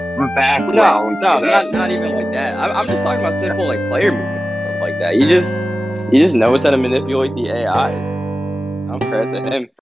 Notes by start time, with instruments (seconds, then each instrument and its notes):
Already playing: nylon-string guitar F2, clarinet D5
0.21 clarinet G5
0.58 nylon-string guitar G#3 D4, clarinet F5
1.35 clarinet D#5
1.73 nylon-string guitar F#2 A3 C4, clarinet D5
2.50 clarinet C5
2.88 nylon-string guitar G2 G3 B3, clarinet D5
3.62 clarinet C5
4.01 nylon-string guitar G#2 F3 C4, clarinet D5
5.20 nylon-string guitar G#2 F#3 C4, clarinet C5
6.45 nylon-string guitar G2 D#3 C4, clarinet G4
7.74 nylon-string guitar G2 D3 B3
9.01 nylon-string guitar C3 G4
9.44 nylon-string guitar C4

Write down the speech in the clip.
No, background. no, that- not not even like that. I, I'm just talking about simple like player movement stuff like that. You just you just knows how to manipulate the AIs. Oh, credit to him.